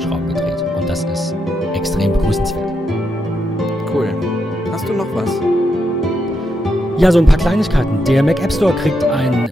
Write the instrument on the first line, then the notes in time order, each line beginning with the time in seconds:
nylon-string guitar
Already playing: C3 C4 E5
0.02 E3
0.35 E4 D5
0.66 C4
0.81 C5
0.98 E3
1.31 G3
1.47 B4
1.61 C4 A4
1.94 G3
2.23 C4 G4
2.56 G3
2.88 A2 E4
3.25 E3
3.59 A3 C5
3.91 C4
4.22 A3 B4
4.51 C4
4.65 A4
4.81 C3
5.12 A3
5.26 G4
5.41 C4 F4
5.73 A3
6.03 C4 E4
6.34 A3
6.65 A2 G4
7.02 E3
7.40 A3 E5
7.73 C#4
8.06 A3 C#5
8.37 C#4
8.53 B4
8.67 D3 A4
8.84 C5
9.01 A3 D5
9.17 E5
9.32 C4 F#5